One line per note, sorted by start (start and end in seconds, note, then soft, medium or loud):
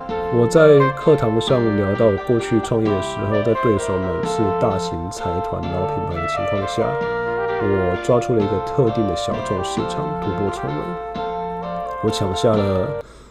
0.09 0.69 F2 medium
0.09 0.55 F4 medium
0.09 0.56 A4 medium
0.09 0.58 A4 medium
0.09 0.56 C5 medium
0.09 0.56 F5 medium
0.57 1.00 F4 medium
0.57 1.00 A4 soft
0.57 1.00 C5 soft
0.57 0.79 D5 medium
0.57 1.01 F5 medium
0.80 0.89 C5 medium
1.01 1.46 F4 medium
1.01 1.47 A4 medium
1.01 1.48 C5 medium
1.01 1.48 F5 medium
1.05 1.49 A4 medium
1.47 2.07 G2 medium
1.47 1.93 D4 medium
1.47 2.38 G4 medium
1.47 1.94 A#4 medium
1.47 1.94 D5 medium
1.47 1.95 G5 medium
1.95 2.18 D4 soft
1.95 2.18 A#4 medium
1.95 2.18 D5 medium
1.95 2.16 G5 medium
2.18 2.39 A#4 soft
2.18 2.40 D5 soft
2.18 2.40 G5 medium
2.39 2.63 D4 medium
2.39 2.72 G4 medium
2.39 2.64 A#4 medium
2.39 2.63 D5 medium
2.39 2.62 G5 medium
2.63 2.86 A#4 soft
2.63 2.86 D5 soft
2.63 2.85 G5 soft
2.85 3.45 C2 medium
2.85 3.31 E4 medium
2.85 3.28 G4 medium
2.85 3.32 G4 medium
2.85 3.34 C5 medium
2.85 3.32 E5 medium
3.31 3.57 E4 medium
3.31 3.56 G4 soft
3.31 3.55 C5 medium
3.31 3.42 D5 medium
3.31 3.54 E5 medium
3.54 3.78 G4 soft
3.54 3.79 C5 medium
3.54 3.78 C5 soft
3.54 3.78 E5 soft
3.78 4.02 E4 medium
3.78 4.02 G4 medium
3.78 4.25 A#4 medium
3.78 4.02 C5 medium
3.78 4.01 E5 medium
4.02 4.25 G4 soft
4.02 4.24 C5 soft
4.02 4.24 E5 soft
4.23 4.84 F2 loud
4.23 4.70 F4 medium
4.23 4.90 A4 medium
4.23 4.71 A4 medium
4.23 4.70 C5 medium
4.23 4.72 F5 medium
4.70 5.16 F4 medium
4.70 5.17 A4 medium
4.70 5.17 C5 medium
4.70 5.18 F5 medium
5.17 5.62 F4 soft
5.17 5.62 A4 medium
5.17 5.51 A4 medium
5.17 5.63 C5 medium
5.17 5.63 F5 medium
5.63 6.23 D2 medium
5.63 6.10 D4 medium
5.63 6.09 A4 medium
5.63 6.11 D5 medium
5.63 6.11 F5 medium
5.68 6.09 A4 medium
6.10 6.34 D4 soft
6.10 6.34 A4 soft
6.10 6.33 D5 medium
6.10 6.33 F5 soft
6.15 6.38 E5 medium
6.34 6.54 A4 soft
6.34 6.55 D5 soft
6.34 6.57 D5 medium
6.34 6.56 F5 soft
6.55 6.79 D4 soft
6.55 6.79 A4 medium
6.55 6.79 D5 soft
6.55 6.78 F5 medium
6.61 6.83 C5 medium
6.79 7.02 A4 soft
6.79 8.18 A#4 medium
6.79 7.01 D5 soft
6.79 7.01 F5 soft
7.01 7.61 A#1 medium
7.01 7.47 D4 medium
7.01 7.47 A#4 medium
7.01 7.48 D5 medium
7.01 7.48 F5 medium
7.26 7.40 F4 medium
7.38 7.47 G4 medium
7.48 7.93 D4 soft
7.48 7.62 G4 medium
7.48 7.93 A#4 medium
7.48 7.94 D5 medium
7.48 7.95 F5 medium
7.61 8.29 F4 medium
7.94 8.40 D4 medium
7.94 8.40 A#4 medium
7.94 8.41 D5 medium
7.94 8.41 F5 medium
8.39 8.99 C2 medium
8.39 8.86 F4 medium
8.39 8.90 A4 medium
8.39 8.86 A4 medium
8.39 8.87 C5 medium
8.39 8.87 F5 medium
8.87 9.32 F4 medium
8.87 9.32 A4 medium
8.87 9.34 C5 medium
8.87 9.31 D5 medium
8.87 9.33 F5 medium
9.31 9.61 C2 medium
9.31 9.78 E4 medium
9.31 9.78 G4 medium
9.31 9.59 C5 medium
9.31 9.78 C5 medium
9.31 9.79 D5 medium
9.58 9.78 G4 medium
9.77 10.37 F2 loud
9.77 10.22 F4 medium
9.77 10.23 A4 medium
9.77 10.66 A4 medium
9.77 10.22 C5 medium
9.77 10.24 F5 medium
10.22 10.47 F4 soft
10.22 10.58 F4 medium
10.22 10.47 A4 medium
10.22 10.47 C5 medium
10.22 10.45 F5 medium
10.47 10.68 A4 soft
10.47 10.69 C5 soft
10.47 10.69 F5 soft
10.57 10.69 G4 medium
10.68 11.13 F4 medium
10.68 11.15 A4 medium
10.68 11.14 A4 medium
10.68 11.15 C5 medium
10.68 11.14 F5 medium
11.14 11.76 F2 medium
11.14 11.61 F4 medium
11.14 11.61 A4 medium
11.14 11.65 A4 medium
11.14 11.62 C5 medium
11.14 11.62 F5 medium
11.62 12.07 F4 medium
11.62 12.07 A4 soft
11.62 12.07 C5 soft
11.62 11.88 D5 medium
11.62 12.07 F5 soft
11.86 12.09 C5 medium
12.07 12.32 F4 medium
12.07 12.56 A4 medium
12.07 12.32 A4 medium
12.07 12.32 C5 medium
12.07 12.32 F5 medium
12.33 12.55 A4 soft
12.33 12.55 C5 soft
12.33 12.55 F5 soft
12.54 13.01 G2 medium
12.54 13.00 D4 medium
12.54 13.01 A#4 medium
12.54 13.01 D5 medium
12.54 13.01 G5 medium